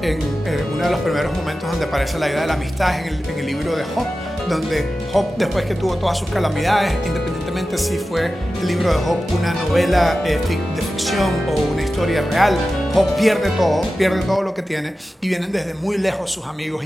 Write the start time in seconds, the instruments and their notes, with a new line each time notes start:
Already playing: upright bass A1, grand piano F#3 B3 E4 G#4, hollow-body jazz guitar E4
0.07 kick
0.20 upright bass G#1, hollow-body jazz guitar A2 G#3 C#4 E4, saxophone section E3 A3 C#4 G#4, kick, hi-hat pedal, ride
0.45 grand piano F#3 B3 E4 G#4, saxophone section G#3 C#4 E4 B4, ride
0.58 upright bass B1, hollow-body jazz guitar A2 G#3 C#4 E4, saxophone section A3 E4 G#4 C#5, kick, ride
0.83 saxophone section A3 E4 G#4 B4, snare, ride
0.95 upright bass A1, hollow-body jazz guitar A2 G#3 C#4 E4, hi-hat pedal
1.09 upright bass G#1
1.21 upright bass E1, saxophone section G3 D4 F#4 A4, ride
1.34 upright bass E2, hollow-body jazz guitar E3 G3 D4 F#4, kick, ride
1.60 saxophone section G3 D4 F#4 B4
1.73 upright bass C#2, hollow-body jazz guitar E3 G3 D4 F#4, kick, hi-hat pedal, ride
1.98 saxophone section F#3 B3 D4 A4, kick, ride
2.09 upright bass D#2, hollow-body jazz guitar D#3 G3 C#4 F4, kick, ride
2.14 saxophone section F3 A#3 C#4 G4
2.35 grand piano F3 A#3 D#4 G4, snare
2.48 upright bass C2, hollow-body jazz guitar D#3 G3 C#4 F4, kick, hi-hat pedal, ride
2.73 ride
2.85 upright bass D2, hollow-body jazz guitar D3 F#3 A3 C#4, kick, snare, ride
3.11 kick
3.23 upright bass F#2, hollow-body jazz guitar D3 F#3 A3 C#4, saxophone section G#3 C#4 E4 B4, kick, hi-hat pedal, ride
3.49 saxophone section A3 D4 F#4 C#5, ride
3.61 upright bass E2, hollow-body jazz guitar D3 F#3 A3 C#4, saxophone section D4 A4 C#5 E5, kick, ride
3.75 snare
3.86 grand piano F#3 B3 E4 A4, snare
3.98 upright bass D2, hollow-body jazz guitar D3 F#3 A3 C#4, saxophone section D4 A4 C#5 F#5, kick, hi-hat pedal, ride
4.26 saxophone section A3 C#4 F#4 D5
4.37 upright bass C#2, hollow-body jazz guitar C#3 A3 B3 F4, saxophone section B3 F4 G#4 C#5, kick, ride
4.62 saxophone section G#3 C#4 F4 B4, snare, ride
4.74 upright bass B1, hollow-body jazz guitar C#3 A3 B3 F4, hi-hat pedal
5.00 snare, ride
5.12 upright bass A1, hollow-body jazz guitar C#3 A3 B3 F4, kick, ride
5.39 grand piano A3 B3 F4 G#4
5.51 upright bass G#1, hollow-body jazz guitar C#3 A3 B3 F4, kick, hi-hat pedal, ride
5.76 grand piano F#3 B3 E4 G#4, ride
5.89 upright bass F#1, hollow-body jazz guitar F#3 A3 E4 G#4, kick, ride
6.26 upright bass G#1, hollow-body jazz guitar F#3 A3 E4 G#4, kick, hi-hat pedal, ride
6.31 saxophone section E3 A3 C#4 G#4
6.52 saxophone section G#3 C#4 E4 B4, ride
6.65 upright bass A1, hollow-body jazz guitar F#3 A3 E4 G#4, saxophone section A3 E4 G#4 C#5, kick, ride
6.89 grand piano F#3 B3 E4 G#4, saxophone section A3 E4 G#4 B4, kick, ride
7.02 upright bass B1, hollow-body jazz guitar F#3 A3 E4 G#4, hi-hat pedal
7.27 saxophone section E3 C#4 G#4 A4, ride
7.40 upright bass C#2, hollow-body jazz guitar F#3 A3 E4 G#4, kick, ride
7.66 saxophone section E3 A3 C#4 G#4, muted upright bass stroke
7.77 upright bass E2, hollow-body jazz guitar F#3 A3 E4 G#4, kick, hi-hat pedal, ride
8.03 saxophone section G#3 A3 C#4 E4, muted upright bass stroke
8.14 upright bass F#2, trombone section A#2 C#3 F#3, saxophone section E3 A#3 C#4 F#4, hollow-body jazz guitar F#3 A#3 E4 G4, kick, ride
8.40 grand piano G3 A#3 C#4 E4, kick
8.52 upright bass G2, trombone section C#3 E3 G3, saxophone section E3 A#3 C#4 G4, hollow-body jazz guitar F#3 A#3 E4 G4, snare, hi-hat pedal
8.66 snare
8.79 snare
8.91 hollow-body jazz guitar B2 F#3 A3 D4, upright bass B2, trombone section D3 F#3 A3, saxophone section F#3 B3 D4 A4, kick, crash
9.28 upright bass G2, hollow-body jazz guitar B2 F#3 A3 D4, trombone section D3 F#3 B3, saxophone section A3 F#4 B4, kick, snare, hi-hat pedal, ride
9.32 saxophone section D4
9.54 trumpet section F#4 B4 D5 A5, muted upright bass stroke, ride
9.66 upright bass F#2, hollow-body jazz guitar B2 F#3 A3 D4, saxophone section A3 D4 C#5, trombone section C#4, kick, ride
9.70 saxophone section F#4
9.81 upright bass D2
9.91 upright bass B1, grand piano E3 A3 D4 F#4, trombone section F#3 A3 D4, saxophone section B3 F#4 A4 D5, kick, crash
10.04 upright bass D2, hollow-body jazz guitar B2 F#3 A3 D4, hi-hat pedal
10.29 trombone section D3 F#3 B3, kick, ride
10.33 saxophone section A3 D4 F#4 B4
10.42 upright bass F2, trombone section C3 D#3 A3, hollow-body jazz guitar F3 A3 D#4 G4, grand piano G3 C4 F4 A4, saxophone section G3 C4 D#4 A4, kick, ride
10.81 upright bass D#2, trombone section C3 D#3 G3, saxophone section D#3 A3 C4 G4, hollow-body jazz guitar F3 A3 D#4 G4, kick, snare, hi-hat pedal, ride
10.94 snare
11.05 grand piano G3 C4 F4 C5, trumpet section F4 A4 D#5 G5, snare, ride
11.18 upright bass C2, hollow-body jazz guitar F3 A3 D#4 G4, kick
11.56 upright bass A1, trombone section C3 D#3 G3, saxophone section D#3 A3 C4 G4, hollow-body jazz guitar F3 A3 D#4 G4, kick, snare, hi-hat pedal, ride
11.81 muted upright bass stroke, kick, ride
11.93 upright bass G1, trombone section D3 E3 A3, saxophone section E3 B3 D4 A4, hollow-body jazz guitar G3 B3 E4 A4, kick, ride
12.31 upright bass B1, trombone section D3 E3 B3, hollow-body jazz guitar G3 B3 E4 A4, saxophone section A3 D4 E4 B4, kick, snare, hi-hat pedal, ride
12.56 grand piano E3 A3 D4 F#4, trumpet section E4 A4 B4 G5, snare, ride
12.69 upright bass C#2, hollow-body jazz guitar G3 B3 E4 A4, saxophone section A3 F#4 C#5, trombone section C#4, kick, ride
12.73 saxophone section D4
12.93 trombone section E3 B3 D4, saxophone section B3 E4 A4 D5, snare, ride
13.07 upright bass D2, hollow-body jazz guitar G3 B3 E4 A4, hi-hat pedal
13.32 trombone section D3 E3 B3, saxophone section A3 D4 E4 B4, ride
13.45 upright bass F#2, hollow-body jazz guitar F#2 E3 A3 C4, trombone section C3 E3 A3, saxophone section F#3 C4 E4 A4, trumpet section E4 A4 C5 F#5, kick, ride
13.83 upright bass E2, hollow-body jazz guitar F#2 E3 A3 C4, trombone section A2 C3 F#3, saxophone section E3 A3 C4 F#4, kick, snare, hi-hat pedal, ride
14.07 grand piano F#3 A3 C#4 D#4
14.20 hollow-body jazz guitar B2 F#3 A3 D#4, upright bass B2, kick, ride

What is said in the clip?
En eh, uno de los primeros momentos donde aparece la idea de la amistad en el, en el, libro de Job, donde Job, después que tuvo todas sus calamidades, independientemente si fue el libro de Job una novela eh, de ficción o una historia real, Job pierde todo, pierde todo lo que tiene y vienen desde muy lejos sus amigos